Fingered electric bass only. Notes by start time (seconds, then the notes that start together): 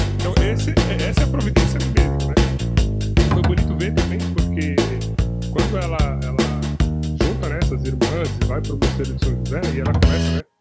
Already playing: G1
0.37 G#1
0.77 A#1
1.18 C2
1.57 C2
1.97 C#2
2.37 C2
2.60 A#1
2.78 G#1
3.17 D2
3.58 D#2
3.98 F2
4.38 F2
4.78 A1
5.19 A#1
5.60 C2
5.99 C#2
6.41 D2
6.80 D#2
7.21 C2
7.62 C#2
8.03 G1
8.42 G#1
8.82 C2
9.22 B1
9.63 D#2
10.03 E2